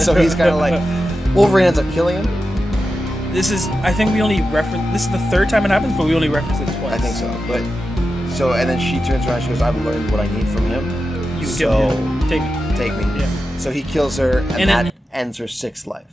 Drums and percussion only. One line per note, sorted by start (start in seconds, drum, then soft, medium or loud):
0.11 kick loud
0.11 ride loud
0.44 ride medium
0.76 ride loud
1.09 ride medium
1.25 kick loud
1.42 snare loud
1.42 ride loud
1.75 kick loud
1.75 ride medium
1.94 snare soft
2.09 ride loud
2.24 kick loud
2.41 ride medium
2.57 kick loud
2.73 kick loud
2.73 crash loud
3.06 ride medium
3.39 ride loud
3.72 ride medium
3.88 kick medium
4.05 snare loud
4.05 ride medium
4.37 kick loud
4.37 ride medium
4.56 snare soft
4.71 ride loud
5.04 ride medium
5.35 kick loud
5.35 ride loud
5.69 ride medium
6.01 ride loud
6.34 ride medium
6.50 kick loud
6.66 snare loud
6.66 ride loud
6.99 kick loud
6.99 ride medium
7.18 snare soft
7.32 ride loud
7.65 ride medium
7.97 kick loud
7.97 ride loud
8.29 ride medium
8.62 ride loud
8.95 ride medium
9.11 kick loud
9.27 snare loud
9.27 ride medium
9.60 kick loud
9.60 ride medium
9.92 ride loud
10.09 kick loud
10.25 ride medium
10.41 kick loud
10.57 kick loud
10.57 ride loud
10.90 ride medium
11.23 ride loud
11.56 ride medium
11.72 kick loud
11.88 snare loud
11.88 ride loud
12.21 kick loud
12.21 ride medium
12.39 snare soft
12.54 ride loud
12.70 kick loud
12.86 ride medium
13.03 kick loud
13.19 kick loud
13.19 crash loud
13.19 crash medium
13.85 crash medium
14.02 snare soft
14.33 kick loud
14.48 snare loud
14.48 crash medium
14.66 kick loud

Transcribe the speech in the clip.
so he's kind of like Wolverine ends up killing him. This is. I think we only reference. This is the third time it happens, but we only reference it twice. I think so, but. So and then she turns around. She goes, "I've learned what I need from him. you would so kill me. Yeah. Take me. take me." Yeah. So he kills her, and, And that it- uh, ends her sixth life.